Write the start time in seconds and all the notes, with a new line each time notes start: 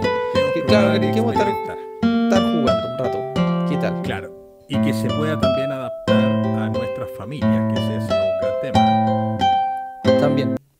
Already playing: A4
0.02 B4, muted nylon-string guitar stroke
0.35 C5
0.68 A2 C5
1.02 G4
1.34 A4, muted nylon-string guitar stroke
2.03 A#3
2.35 D5
2.67 E5, muted nylon-string guitar stroke
3.04 G4
3.36 F3 D5
3.73 G4
4.05 muted nylon-string guitar stroke
4.73 A2
5.09 D5
5.43 E5, muted nylon-string guitar stroke
6.08 A2 C5
6.44 G4
6.74 C5, muted nylon-string guitar stroke
7.42 A2
7.76 D5
8.09 E5, muted nylon-string guitar stroke
8.42 C5
8.74 A2 G5
9.07 C5
9.39 G5, muted nylon-string guitar stroke
10.04 A2 C4 G4 C5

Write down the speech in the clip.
Queremos claro, queremos estar, jugando un rato. ¿Qué tal? Claro. Y que se pueda también adaptar a nuestras familias, que ese ha sido un gran tema. ¿eh? También,